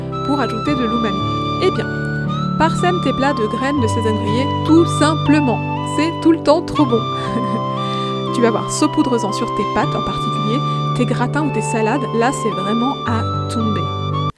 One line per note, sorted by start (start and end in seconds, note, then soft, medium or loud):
0.00 0.69 C2 medium
0.00 0.61 C3 medium
0.00 0.69 C3 soft
0.00 0.69 E3 soft
0.00 0.61 G3 medium
0.00 0.61 E4 medium
0.12 0.68 E6 medium
0.63 3.72 D2 medium
0.63 3.81 D2 medium
0.63 3.72 A2 medium
0.63 3.73 F#3 medium
0.63 1.77 D6 medium
1.20 1.77 A2 soft
1.71 3.81 D3 soft
1.76 2.26 F#6 medium
2.24 3.81 F#3 soft
2.24 2.80 E6 medium
2.79 3.29 D6 medium
3.27 3.80 C6 medium
3.76 6.74 G2 medium
3.76 6.81 G2 medium
3.76 6.74 D3 medium
3.76 6.74 B3 medium
3.76 4.25 B5 medium
4.26 6.81 D3 soft
4.26 4.70 B5 medium
4.68 4.79 E6 medium
4.77 6.83 B3 medium
4.77 5.28 D6 medium
5.26 8.07 D4 soft
5.26 5.78 A5 medium
5.77 6.27 B5 medium
6.75 13.01 C3 medium
6.75 9.87 C3 medium
6.75 9.79 G3 medium
6.75 9.79 E4 medium
6.75 6.82 D6 medium
6.80 6.91 C6 medium
6.89 7.28 D6 loud
7.27 9.87 G3 medium
7.27 7.79 C6 loud
7.77 10.77 C4 medium
7.77 8.29 D6 medium
8.28 10.89 E4 soft
8.28 8.80 C6 medium
8.79 9.30 B5 medium
9.29 9.85 C6 medium
9.82 13.03 D2 medium
9.82 13.10 D3 medium
9.82 13.02 F#4 medium
9.82 11.09 D6 medium
10.35 13.67 A3 soft
10.85 13.12 F#4 soft
11.40 13.59 A4 soft
11.40 11.97 A5 medium
11.96 12.54 C6 medium
12.52 13.09 D6 medium
13.06 14.30 G2 medium
13.06 14.30 F#3 medium
13.06 14.30 B3 medium
13.06 13.62 E6 medium
13.33 13.84 D3 soft
13.59 14.30 B3 soft
13.59 14.12 D6 medium
13.85 14.30 D3 soft
14.12 14.30 D4 soft
14.12 14.30 D6 medium